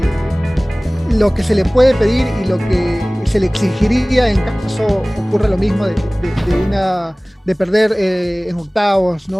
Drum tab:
CC |----------------|----------------|----------------|x---------------|
HH |xxxx-xxxxxxx-xox|xxxx-xxxxxxx-xox|xxxx-xxxxxxx-xox|----------------|
SD |----o-------o-o-|----o-------o---|----o-------o-o-|----------------|
BD |o---o---o---o---|o---o---o---o---|o---o---o---o---|o---------------|